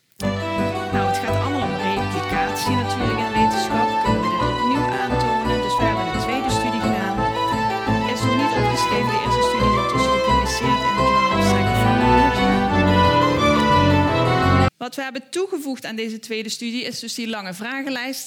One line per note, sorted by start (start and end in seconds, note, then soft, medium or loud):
0.22 0.30 G1 medium
0.22 0.30 G2 medium
0.22 0.54 G2 medium
0.22 0.30 B3 medium
0.22 0.29 D4 medium
0.22 0.28 D5 medium
0.22 0.39 D5 loud
0.39 0.58 D4 soft
0.39 0.74 E4 medium
0.39 0.75 E5 medium
0.39 0.76 E5 medium
0.57 0.65 G1 medium
0.57 0.65 G2 medium
0.57 0.89 G2 medium
0.57 0.66 B3 medium
0.57 0.76 B4 medium
0.74 0.92 F#4 medium
0.74 0.94 G4 medium
0.74 0.92 F#5 medium
0.74 0.91 F#5 medium
0.91 1.01 G1 medium
0.91 1.00 G2 medium
0.91 1.24 G2 medium
0.91 1.01 B3 medium
0.91 1.11 B3 medium
0.91 1.26 G4 medium
0.91 1.26 G5 medium
0.91 1.27 G5 loud
1.11 1.29 D4 medium
1.26 1.36 G1 medium
1.26 1.35 G2 medium
1.26 1.59 G2 medium
1.26 1.36 B3 medium
1.26 1.45 E4 medium
1.26 1.46 B4 medium
1.26 1.43 E5 medium
1.26 1.44 E5 medium
1.44 1.63 D4 medium
1.44 1.62 F#4 medium
1.44 1.60 F#5 medium
1.44 1.62 F#5 medium
1.61 1.70 G1 medium
1.61 1.70 G2 medium
1.61 1.93 G2 medium
1.61 1.71 B3 medium
1.61 1.80 G4 medium
1.61 1.67 G5 medium
1.61 1.80 G5 loud
1.79 1.97 D4 medium
1.79 1.97 A4 medium
1.79 1.96 A5 medium
1.79 1.87 A5 medium
1.96 2.05 G1 medium
1.96 2.28 G2 medium
1.96 2.05 G2 medium
1.96 2.05 B3 medium
1.96 2.14 G4 medium
1.96 2.15 B4 medium
1.96 2.02 G5 medium
1.96 2.05 G5 medium
2.13 2.32 F#4 medium
2.13 2.33 G4 medium
2.13 2.29 F#5 medium
2.13 2.32 F#5 medium
2.30 2.40 G1 medium
2.30 2.39 G2 medium
2.30 2.63 G2 medium
2.30 2.50 B3 medium
2.30 2.40 B3 medium
2.30 2.49 G4 medium
2.30 2.47 G5 medium
2.30 2.49 G5 loud
2.48 2.67 D4 soft
2.48 2.67 A4 medium
2.48 2.64 A5 medium
2.48 2.66 A5 medium
2.65 2.75 G1 medium
2.65 2.74 G2 medium
2.65 2.97 G2 medium
2.65 2.74 B3 medium
2.65 2.84 B4 medium
2.65 2.82 B5 medium
2.65 2.84 B5 loud
2.83 3.01 D4 soft
2.83 3.01 G4 medium
2.83 2.99 G5 medium
2.83 3.01 G5 medium
3.00 3.10 A1 medium
3.00 3.09 A2 medium
3.00 3.33 A2 medium
3.00 3.09 D4 medium
3.00 3.19 F#4 medium
3.00 3.17 F#5 medium
3.00 3.18 F#5 loud
3.17 3.37 D4 medium
3.17 3.53 A4 medium
3.17 3.52 A5 medium
3.36 3.44 A1 medium
3.36 3.44 A2 medium
3.36 3.67 A2 medium
3.36 3.44 D4 medium
3.36 3.54 C5 medium
3.52 3.72 F#4 medium
3.52 3.71 G4 medium
3.52 3.70 G5 medium
3.52 3.59 G5 medium
3.70 3.79 A1 medium
3.70 3.78 A2 medium
3.70 4.02 A2 medium
3.70 3.89 C4 medium
3.70 3.78 D4 medium
3.70 4.05 A4 medium
3.70 4.04 A5 medium
3.70 4.04 A5 loud
3.88 4.06 D4 medium
4.04 4.14 A1 medium
4.04 4.14 A2 medium
4.04 4.37 A2 medium
4.04 4.14 D4 medium
4.04 4.23 B4 medium
4.04 4.24 C5 medium
4.04 4.10 B5 medium
4.04 4.12 B5 loud
4.22 4.40 D4 medium
4.22 4.41 C5 medium
4.22 4.40 C6 medium
4.22 4.31 C6 loud
4.39 4.49 B1 medium
4.39 4.48 B2 medium
4.39 4.72 B2 medium
4.39 4.48 D4 medium
4.39 4.75 B4 medium
4.39 4.76 B5 medium
4.39 4.75 B5 loud
4.58 4.76 D4 soft
4.75 4.84 B1 medium
4.75 4.83 B2 medium
4.75 5.07 B2 medium
4.75 4.83 D4 medium
4.75 4.82 A4 medium
4.75 4.94 B4 medium
4.75 4.95 A5 medium
4.75 4.93 A5 medium
4.93 5.11 G4 medium
4.93 5.10 G4 medium
4.93 5.09 G5 medium
4.93 5.10 G5 medium
5.09 5.18 B1 medium
5.09 5.18 B2 medium
5.09 5.42 B2 medium
5.09 5.28 B3 medium
5.09 5.17 D4 medium
5.09 5.44 A4 medium
5.09 5.45 A5 loud
5.09 5.44 A5 medium
5.27 5.46 D4 medium
5.44 5.53 B1 medium
5.44 5.76 B2 medium
5.44 5.53 B2 medium
5.44 5.52 D4 medium
5.44 5.63 B4 medium
5.44 5.79 B4 medium
5.44 5.81 B5 medium
5.44 5.79 B5 loud
5.62 5.80 D4 soft
5.79 5.87 A1 medium
5.79 5.88 A2 medium
5.79 6.11 A2 medium
5.79 5.87 C4 medium
5.79 5.97 E4 medium
5.79 5.98 E5 medium
5.79 5.87 E5 loud
5.96 6.15 E4 medium
5.96 6.31 F#4 medium
5.96 6.30 F#5 medium
5.96 6.33 F#5 medium
6.13 6.21 A1 medium
6.13 6.45 A2 medium
6.13 6.22 A2 medium
6.13 6.22 C4 medium
6.13 6.32 C5 medium
6.30 6.49 G4 medium
6.30 6.49 A4 medium
6.30 6.38 G5 medium
6.30 6.50 G5 medium
6.47 6.56 A1 medium
6.47 6.57 A2 medium
6.47 6.80 A2 medium
6.47 6.56 C4 medium
6.47 6.67 C4 medium
6.47 6.83 A4 medium
6.47 6.82 A5 loud
6.47 6.85 A5 medium
6.66 6.84 E4 medium
6.81 6.91 A1 medium
6.81 6.91 A2 medium
6.81 7.15 A2 medium
6.81 6.91 C4 medium
6.81 7.00 F#4 medium
6.81 7.01 C5 medium
6.81 6.89 F#5 medium
6.81 7.02 F#5 medium
6.98 7.19 E4 medium
6.98 7.17 G4 medium
6.98 7.16 G5 medium
6.98 7.20 G5 medium
7.16 7.26 A1 medium
7.16 7.26 A2 medium
7.16 7.49 A2 medium
7.16 7.24 C4 medium
7.16 7.34 A4 medium
7.16 7.34 A5 loud
7.16 7.38 A5 medium
7.33 7.54 E4 medium
7.33 7.42 B4 medium
7.33 7.51 B5 medium
7.33 7.54 B5 medium
7.51 7.60 A1 medium
7.51 7.84 A2 medium
7.51 7.61 A2 medium
7.51 7.59 C4 medium
7.51 7.69 A4 medium
7.51 7.71 C5 medium
7.51 7.69 A5 medium
7.69 7.87 G4 medium
7.69 7.88 A4 medium
7.69 7.87 G5 medium
7.69 7.76 G5 medium
7.86 7.95 A1 medium
7.86 8.18 A2 medium
7.86 7.96 A2 medium
7.86 7.94 C4 medium
7.86 8.05 C4 medium
7.86 8.05 A4 medium
7.86 8.04 A5 loud
7.86 7.93 A5 medium
8.04 8.23 E4 medium
8.04 8.12 B4 medium
8.04 8.10 B5 medium
8.04 8.21 B5 medium
8.21 8.30 A1 medium
8.21 8.52 A2 medium
8.21 8.30 A2 medium
8.21 8.30 C4 medium
8.21 8.40 C5 medium
8.21 8.39 C5 loud
8.21 8.38 C6 loud
8.21 8.28 C6 medium
8.39 8.56 E4 medium
8.39 8.56 A4 medium
8.39 8.56 A5 loud
8.39 8.57 A5 medium
8.54 8.64 B1 medium
8.54 8.64 B2 medium
8.54 8.88 B2 medium
8.54 8.65 G#3 medium
8.54 8.74 G#4 medium
8.54 8.73 G#5 loud
8.54 8.72 G#5 medium
8.73 8.92 E4 medium
8.73 9.08 B4 medium
8.73 9.07 B5 loud
8.73 9.09 B5 medium
8.90 8.98 B1 medium
8.90 9.22 B2 medium
8.90 8.99 B2 medium
8.90 8.99 G#3 medium
8.90 9.09 D5 medium
9.06 9.26 G#4 medium
9.06 9.16 A4 medium
9.06 9.24 A5 medium
9.06 9.27 A5 medium
9.23 9.33 B1 medium
9.23 9.33 B2 medium
9.23 9.56 B2 medium
9.23 9.34 G#3 medium
9.23 9.44 D4 medium
9.23 9.59 B4 medium
9.23 9.58 B5 loud
9.23 9.61 B5 medium
9.43 9.61 E4 medium
9.58 9.68 B1 medium
9.58 9.67 B2 medium
9.58 9.91 B2 medium
9.58 9.68 G#3 medium
9.58 9.76 C5 medium
9.58 9.78 D5 medium
9.58 9.76 C6 loud
9.58 9.78 C6 medium
9.76 9.94 E4 medium
9.76 9.84 D5 medium
9.76 9.94 D6 loud
9.76 9.94 D6 medium
9.93 10.02 C2 medium
9.93 10.02 C3 medium
9.93 10.26 C3 medium
9.93 10.01 A3 medium
9.93 10.28 C5 medium
9.93 10.27 C6 medium
9.93 10.28 C6 loud
10.12 10.30 E4 medium
10.27 10.37 C2 medium
10.27 10.36 C3 medium
10.27 10.60 C3 medium
10.27 10.37 A3 medium
10.27 10.46 B4 medium
10.27 10.47 C5 medium
10.27 10.44 B5 medium
10.27 10.46 B5 loud
10.45 10.64 A4 medium
10.45 10.61 A5 medium
10.45 10.63 A5 loud
10.62 10.71 C2 medium
10.62 10.71 C3 medium
10.62 10.94 C3 medium
10.62 10.71 A3 medium
10.62 10.81 C4 medium
10.62 10.97 B4 medium
10.62 10.98 B5 medium
10.62 10.97 B5 loud
10.80 10.98 E4 medium
10.96 11.06 C2 medium
10.96 11.05 C3 medium
10.96 11.29 C3 medium
10.96 11.04 A3 medium
10.96 11.32 C5 loud
10.96 11.16 C5 medium
10.96 11.31 C6 medium
10.96 11.32 C6 loud
11.15 11.32 E4 medium
11.31 11.64 G1 medium
11.31 11.64 G2 medium
11.31 11.63 G2 medium
11.31 12.65 B3 loud
11.31 11.49 E4 medium
11.31 11.50 E5 loud
11.49 11.83 F#4 medium
11.49 11.67 G4 medium
11.49 11.86 F#5 medium
11.49 11.84 F#5 loud
11.66 12.00 A1 medium
11.66 11.97 A2 medium
11.66 12.00 A2 medium
11.66 11.85 E5 medium
11.84 12.01 G4 medium
11.84 12.02 B4 medium
11.84 12.03 G5 medium
11.84 12.02 G5 loud
12.01 12.35 B1 medium
12.01 12.32 B2 medium
12.01 12.35 B2 medium
12.01 12.19 E4 medium
12.01 12.36 A4 medium
12.01 12.35 A5 loud
12.01 12.36 A5 loud
12.18 12.36 G4 medium
12.34 12.69 G1 medium
12.34 12.69 G2 medium
12.34 12.66 G2 medium
12.34 12.54 F#4 medium
12.34 12.54 E5 medium
12.34 12.52 F#5 loud
12.34 12.54 F#5 medium
12.52 12.70 G4 medium
12.52 12.71 G4 medium
12.52 12.70 G5 medium
12.52 12.72 G5 medium
12.69 13.04 F#1 medium
12.69 13.04 F#2 medium
12.69 13.01 F#2 medium
12.69 13.38 D4 medium
12.69 12.78 A4 loud
12.69 12.87 A5 loud
12.69 12.87 A5 medium
12.87 13.05 A4 medium
12.87 13.22 B4 loud
12.87 13.21 B5 loud
13.04 13.39 E1 medium
13.04 13.39 E2 medium
13.04 13.36 E2 medium
13.04 13.23 D5 medium
13.22 13.40 A4 medium
13.22 13.39 C5 medium
13.22 13.39 C6 loud
13.22 13.28 C6 medium
13.39 13.70 D2 medium
13.39 13.74 D2 medium
13.39 13.57 D4 medium
13.39 14.07 D4 medium
13.39 13.57 D5 loud
13.39 13.56 D6 loud
13.39 13.58 D6 loud
13.56 13.74 A4 medium
13.56 13.91 B4 loud
13.56 13.93 B5 medium
13.56 13.91 B5 loud
13.72 14.08 F#1 medium
13.72 14.04 F#2 medium
13.72 14.07 F#2 medium
13.72 13.91 D5 medium
13.90 14.08 A4 medium
13.90 14.09 A5 medium
14.08 14.42 E1 medium
14.08 14.39 E2 medium
14.08 14.42 E2 medium
14.08 14.69 C4 loud
14.08 14.26 E4 loud
14.08 14.25 E5 medium
14.08 14.26 E5 loud
14.25 14.60 F#4 loud
14.25 14.43 G4 medium
14.25 14.59 F#5 loud
14.25 14.60 F#5 loud
14.43 14.69 F#1 medium
14.43 14.69 F#2 medium
14.43 14.61 E5 medium
14.59 14.69 G4 medium
14.59 14.69 C5 medium
14.59 14.65 G5 medium
14.59 14.67 G5 loud